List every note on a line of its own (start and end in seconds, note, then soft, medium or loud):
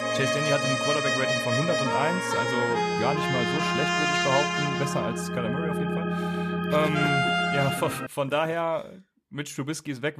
0.00 2.64 A#2 medium
0.00 2.64 C4 medium
0.00 2.64 C#4 medium
0.00 2.64 G#4 medium
0.00 1.90 D#5 loud
1.88 2.27 A#4 medium
2.31 2.70 A#4 medium
2.68 7.73 F2 medium
2.68 7.73 G#3 medium
2.68 7.73 D#4 medium
2.68 7.74 G5 medium
2.74 3.18 G#4 medium
3.17 3.55 F4 medium
3.59 5.22 F4 loud
6.96 7.77 F5 loud
7.77 8.06 C3 medium
7.77 8.06 A#3 medium
7.77 8.06 D#4 medium
7.77 8.06 E4 medium
7.77 8.06 G4 medium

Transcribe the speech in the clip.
Chase Daniel hatte ein Quarterback-Rating von 101, also gar nicht mal so schlecht, würde ich behaupten. Besser als Kyler Murray auf jeden Fall. ähm, ja, von, von daher, Mitch Trubisky ist weg.